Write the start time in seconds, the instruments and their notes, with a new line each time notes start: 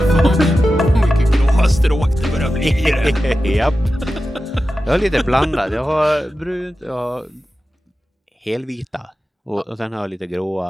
Already playing: detuned saw bass G1, ambient pad E3 B3 D4 G4, tine electric piano G3 E4 B4 D5
0.10 digital synth lead B4, shaker
0.19 detuned saw bass D2, kick, low woodblock
0.33 shaker
0.40 tine electric piano G3 E4 D5, snare
0.55 tine electric piano G3 E4 B4, kick, shaker
0.64 digital synth lead A4
0.80 low woodblock, shaker
0.88 detuned saw bass A1, kick
1.03 ambient pad A3, low woodblock, shaker
1.11 ambient pad C4, low woodblock
1.26 shaker
1.34 snare
1.48 low woodblock
1.54 tine electric piano A3 G4
1.59 tine electric piano C5
1.71 kick, shaker
2.02 detuned saw bass E1, kick
2.17 shaker
2.23 tine electric piano A3 G4, snare
2.27 tine electric piano D5
2.36 tine electric piano A3 G4, shaker
2.44 tine electric piano C5
2.62 shaker
2.71 detuned saw bass A1, kick
2.85 low woodblock, shaker
2.93 low woodblock
3.08 shaker
3.16 snare
3.31 low woodblock
3.37 detuned saw bass A1, tine electric piano A3 G4 C5
3.54 kick, shaker
3.62 snare
3.85 detuned saw bass E1, kick
4.00 shaker
4.05 tine electric piano A3 G4, snare
4.09 tine electric piano D5
4.20 tine electric piano A3 G4, shaker
4.25 tine electric piano C5
4.46 shaker
4.54 detuned saw bass G1, kick
4.69 low woodblock, shaker
4.77 ambient pad B3, low woodblock
4.92 shaker
5.00 snare
5.15 low woodblock
5.21 tine electric piano G3 E4 B4
5.37 kick, shaker
5.61 ambient pad D4
5.68 detuned saw bass D2, kick
5.83 shaker
5.89 tine electric piano G3 E4 D5, snare
6.03 tine electric piano G3 E4, shaker
6.11 tine electric piano B4
6.29 shaker
6.37 detuned saw bass G1, kick
6.52 low woodblock, shaker
6.60 low woodblock
6.75 shaker
6.83 snare
6.98 low woodblock
7.04 detuned saw bass G1, tine electric piano G3 E4 B4
7.21 kick, shaker
7.29 snare
7.43 shaker
7.52 detuned saw bass D2, kick
7.64 tine electric piano G3 E4, shaker
7.68 tine electric piano D5
7.74 snare
7.89 kick, shaker
7.95 tine electric piano G3 E4 B4
8.12 shaker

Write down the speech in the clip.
Fan, fan vad mycket gråa stråk det börjar bli i det. Japp. Jag har lite blandat. Jag har brunt, jag har helvita. Och, och sen har jag lite gråa.